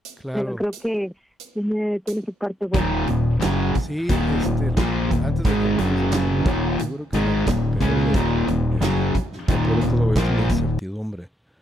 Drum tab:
HH |x---x---x---x---|x-x-x-x-x-x-x-x-|x-x-x-x-x-x-x-x-|x-x-x-x-x-x-x-x-|
SD |----------------|----o-------o---|----o-------o---|----o--o----o---|
BD |----------------|o-----o-o---o-o-|o-----o-----o-o-|o-----o-o---o-o-|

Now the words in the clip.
Claro. Pero creo que tiene, tiene su parte buena. Sí, este, antes de que hablemos de la buena, yo creo que la, la peor de, de, lo peor de todo esto es la incertidumbre,